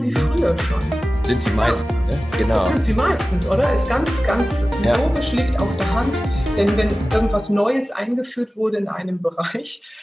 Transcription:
0.16 grand piano A#3 A#4, synth pluck D#4 D#5, kick, closed hi-hat, tambourine
0.27 analog synth bass D#2
0.37 analog synth bass D#2, open hi-hat, tambourine
0.48 analog synth bass D#2, closed hi-hat, tambourine
0.59 kick, clap, closed hi-hat, tambourine
0.70 analog synth bass D#2, synth pluck A4 A5, tambourine
0.81 analog synth bass D#2, open hi-hat, tambourine
0.92 analog synth bass D#2, synth pluck D#4 D#5, closed hi-hat, tambourine
1.03 grand piano G3 G4, kick, closed hi-hat, tambourine
1.13 analog synth bass D#2, tambourine
1.24 analog synth bass D#2, synth pluck G4 G5, open hi-hat, tambourine
1.35 analog synth bass D#2, closed hi-hat, tambourine
1.46 synth pluck F4 F5, kick, clap, open hi-hat, tambourine
1.57 analog synth bass D#2, mid tom, tambourine
1.68 analog synth bass D#2, grand piano A#3 A#4, open hi-hat, tambourine
1.79 analog synth bass D#2, closed hi-hat, tambourine
1.90 synth pluck F4 F5, kick, closed hi-hat, tambourine
2.00 analog synth bass D#2
2.11 analog synth bass D#2, open hi-hat, mid tom, tambourine
2.22 analog synth bass D#2, closed hi-hat, tambourine
2.33 grand piano A#3 A#4, kick, clap, closed hi-hat, tambourine
2.44 analog synth bass D#2, synth pluck A#4 A#5, tambourine
2.55 analog synth bass D#2, open hi-hat, tambourine
2.66 analog synth bass D#2, synth pluck F4 F5, closed hi-hat, tambourine
2.77 kick, closed hi-hat, tambourine
2.87 analog synth bass D#2, mid tom, tambourine
2.98 analog synth bass D#2, synth pluck A4 A5, open hi-hat, tambourine
3.09 analog synth bass D#2, closed hi-hat, tambourine
3.20 synth pluck G4 G5, kick, clap, closed hi-hat, tambourine
3.31 analog synth bass D#2, tambourine
3.42 analog synth bass D#2, open hi-hat, tambourine
3.53 analog synth bass D#2, closed hi-hat, mid tom, tambourine
3.63 string section C3 G3 G4, synth arpeggio sound C4, grand piano C4 C5, synth pluck G4 G5, kick, closed hi-hat, tambourine
3.74 analog synth bass C2, synth arpeggio sound C4
3.85 analog synth bass C2, synth arpeggio sound C5, open hi-hat, tambourine
3.96 analog synth bass C2, synth arpeggio sound D#5, closed hi-hat, tambourine
4.07 synth arpeggio sound C4, kick, clap, closed hi-hat, tambourine
4.18 analog synth bass C2, synth pluck C5 C6, tambourine
4.29 analog synth bass C2, synth arpeggio sound C4, open hi-hat, tambourine
4.40 analog synth bass C2, synth arpeggio sound C4, synth pluck G4 G5, closed hi-hat, tambourine
4.50 grand piano D4 D5, synth arpeggio sound C5, kick, closed hi-hat, tambourine
4.61 analog synth bass C2, synth arpeggio sound D#5, tambourine
4.72 analog synth bass C2, synth arpeggio sound C4, synth pluck A#4 A#5, open hi-hat, tambourine
4.83 analog synth bass C2, closed hi-hat, tambourine
4.94 synth arpeggio sound C4, synth pluck A4 A5, kick, clap, open hi-hat, tambourine
5.05 analog synth bass C2, synth arpeggio sound C4, mid tom, tambourine
5.16 analog synth bass C2, grand piano D#4 D#5, synth arpeggio sound C5, open hi-hat, tambourine
5.26 analog synth bass C2, synth arpeggio sound D#5, closed hi-hat, tambourine
5.37 string section F3 A3 F4 A4, synth arpeggio sound C4, synth pluck F4 F5, kick, closed hi-hat, tambourine
5.48 analog synth bass F2
5.59 analog synth bass F2, synth arpeggio sound C4, open hi-hat, mid tom, tambourine
5.70 analog synth bass F2, synth arpeggio sound C4, closed hi-hat, tambourine
5.81 grand piano G4 G5, synth arpeggio sound C5, kick, clap, closed hi-hat, tambourine
5.92 analog synth bass F2, synth pluck A#4 A#5, synth arpeggio sound F5, tambourine
6.03 analog synth bass F2, synth arpeggio sound C4, open hi-hat, tambourine
6.13 analog synth bass F2, synth pluck F4 F5, closed hi-hat, tambourine
6.24 synth arpeggio sound C4, kick, closed hi-hat, tambourine
6.35 analog synth bass F1, synth arpeggio sound C4, mid tom, tambourine
6.46 analog synth bass F1, synth pluck D#4 D#5, synth arpeggio sound C5, open hi-hat, tambourine
6.57 analog synth bass F2, synth arpeggio sound F5, closed hi-hat, tambourine
6.68 synth arpeggio sound C4, synth pluck D4 D5, kick, clap, closed hi-hat, tambourine
6.79 analog synth bass F2, tambourine
6.90 analog synth bass F2, synth arpeggio sound C4, open hi-hat, tambourine
7.00 analog synth bass D#2, synth arpeggio sound C4, closed hi-hat, mid tom, tambourine
7.11 analog synth bass D#2, string section G3 A#3, synth arpeggio sound D#4, synth pluck D#5, grand piano G5, kick, clap, floor tom

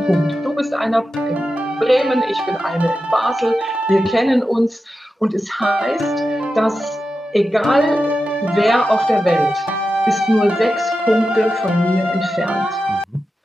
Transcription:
Already playing: guzheng D3 A3 D4, erhu D5
0.13 guzheng F4
0.32 guzheng A4
1.14 guzheng D3, pipa D4, erhu D5
1.36 pipa F4, erhu F5
1.56 pipa G4, erhu G5
1.97 pipa A4, erhu A5
2.39 pipa G4, erhu G5
2.59 pipa F4, erhu F5
2.79 pipa A4, erhu A5
2.88 pipa A4
2.95 pipa A4, erhu A5
3.04 pipa A4
3.10 pipa A4
3.17 pipa A4
3.21 pipa A4, erhu G5
3.30 pipa A4
3.39 pipa A4
3.45 pipa A4
3.61 pipa A4, erhu A5
3.68 pipa A4
3.75 pipa A4
3.82 pipa A4
3.89 pipa A4
3.98 pipa A4
4.05 pipa A4
5.61 pipa G4, erhu G5
5.79 pipa F4, erhu F5
5.99 guzheng D3, pipa D4, erhu D5
6.40 pipa C4, erhu C5
6.75 erhu F5
6.80 pipa D4, erhu D5
7.20 pipa C4
7.64 guzheng D3, pipa D4, erhu D5, dizi D5
7.72 pipa D4
7.81 pipa D4
7.88 pipa D4
7.97 pipa D4
8.04 pipa D4
8.10 pipa D4
8.26 pipa D4, dizi D5
8.47 pipa F4, erhu F5, dizi F5
8.67 pipa G4, erhu G5, dizi G5
9.25 pipa G4, erhu G5, dizi A5
9.31 dizi G5
9.65 guzheng G3, pipa G4, dizi A5
9.69 erhu G5, dizi G5
10.49 pipa F4, erhu F5, dizi F5
10.56 pipa F4
10.63 pipa F4
10.70 pipa F4
10.77 pipa F4
10.84 pipa F4
10.92 pipa F4
10.99 pipa F4
11.07 pipa F4
11.13 pipa F4
11.21 pipa F4
11.28 pipa F4, dizi G5
11.35 pipa F4
11.43 pipa F4
11.51 pipa F4
11.63 pipa G4
11.68 guzheng F3, pipa F4, dizi F5, erhu F5
12.48 pipa F4, erhu G5, dizi G5
12.71 pipa G4

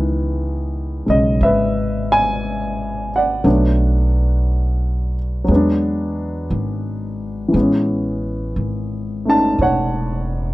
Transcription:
Already playing: upright bass C#2, grand piano D#3 E3 G#3 B3 E4
1.06 upright bass B1, grand piano C#3 G#3 D#5
1.41 upright bass G#1, grand piano B4 E5
2.12 grand piano G#5
3.16 grand piano D5 F#5
3.44 upright bass B1, grand piano F#3 A3 B3 D4
5.44 upright bass E2, grand piano F#3 G#3
5.51 grand piano B3 D4
6.50 upright bass G#1
7.48 grand piano E3
7.53 upright bass A1, grand piano G#3 B3
7.60 grand piano C#4
8.56 upright bass G#1
9.25 grand piano A3 C#4 D#4
9.30 grand piano A5
9.59 upright bass E1, grand piano C#5 F#5

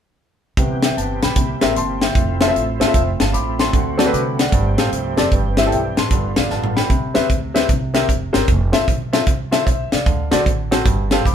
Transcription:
0.57 upright bass C2, grand piano C3, tonewheel organ E3 B3 C4 G4, kick, closed hi-hat
0.83 grand piano E5 G5, snare, closed hi-hat
0.97 upright bass G1, grand piano A5, closed hi-hat
1.22 upright bass B1, grand piano G5 B5, snare, closed hi-hat
1.36 upright bass C2, grand piano C3, tonewheel organ A#3 E4, kick, closed hi-hat
1.61 upright bass A1, grand piano C4 G4 A#4 E5, snare, closed hi-hat
1.76 upright bass G1, grand piano A5 C6, closed hi-hat
2.02 grand piano E5 G5, snare, closed hi-hat
2.15 upright bass F1, tonewheel organ A3 C4 F4, kick, closed hi-hat
2.41 grand piano C4 F4 A4 E5, snare, closed hi-hat
2.48 grand piano C4 F4 A4 E5
2.56 upright bass A1, closed hi-hat
2.80 upright bass G1, grand piano C4 F4 A4 E5, snare, closed hi-hat
2.87 grand piano C4 F4 A4 E5
2.94 upright bass F1, kick, closed hi-hat
3.20 upright bass G1, grand piano F5 A5, snare, closed hi-hat
3.33 upright bass A1, grand piano B5 D6, closed hi-hat
3.59 grand piano A5 C6, snare, closed hi-hat
3.73 upright bass D2, grand piano D3, tonewheel organ D3 F#4, kick, closed hi-hat
3.98 grand piano C4 F#4 A4 D5, snare, closed hi-hat
4.06 grand piano C4 F#4 A4 B4
4.13 upright bass C2, grand piano D6, closed hi-hat
4.39 grand piano D5 F#5, snare, closed hi-hat
4.52 upright bass G1, grand piano G2, tonewheel organ F3 G4, kick, closed hi-hat
4.78 upright bass A1, grand piano C4 G4 A4 F5, snare, closed hi-hat
4.92 upright bass C2, closed hi-hat
5.17 upright bass F1, grand piano C4 G4 A4 D5, snare, closed hi-hat
5.32 upright bass G1, grand piano G2, tonewheel organ E3 G3, kick, closed hi-hat
5.57 grand piano C4 E4 G4 E5, snare, closed hi-hat
5.66 grand piano C4 E4 G4 A4
5.72 upright bass B1, grand piano E5 G5, closed hi-hat
5.97 upright bass A1, grand piano A5 C6, snare, closed hi-hat
6.10 upright bass G1, grand piano G2, tonewheel organ D3 B3 F4, kick, closed hi-hat
6.36 upright bass B1, grand piano D5 F5, snare, closed hi-hat
6.50 upright bass A1, grand piano F5 A5, snare
6.64 mid tom
6.76 grand piano G5 B5, snare
6.89 upright bass C2, grand piano C3, kick, closed hi-hat
7.14 upright bass E2, grand piano C4 G4 B4 E5, snare, closed hi-hat
7.30 upright bass D2, kick, closed hi-hat
7.54 grand piano C4 G4 B4 E5, snare, closed hi-hat
7.68 upright bass C2, grand piano C3, kick, closed hi-hat
7.94 grand piano C4 G4 A#4 E5, snare, closed hi-hat
8.09 upright bass F1, kick, closed hi-hat
8.33 upright bass G1, grand piano C4 G4 A#4 C5, snare, closed hi-hat
8.48 upright bass F1, kick, closed hi-hat
8.72 upright bass A1, grand piano C4 F4 A4 E5, snare, closed hi-hat
8.88 upright bass B1, kick, closed hi-hat
9.13 grand piano C4 F4 A4 E5, snare, closed hi-hat
9.26 upright bass C2, kick, closed hi-hat
9.51 grand piano C4 F4 A4 E5, snare, closed hi-hat
9.66 upright bass B1, grand piano C5 E5, kick, closed hi-hat
9.92 upright bass C2, grand piano D5 F5, snare, closed hi-hat
10.06 upright bass D2, grand piano D3, kick, closed hi-hat
10.31 upright bass B1, grand piano C4 F#4 A4 D5, snare, closed hi-hat
10.46 upright bass A1, kick, closed hi-hat
10.71 grand piano C4 F#4 A4 C5, snare, closed hi-hat
10.85 upright bass G1, grand piano G2, kick, closed hi-hat
11.11 grand piano C4 G4 A4 F5, snare, closed hi-hat
11.25 upright bass F1, grand piano B5 D6, kick, closed hi-hat

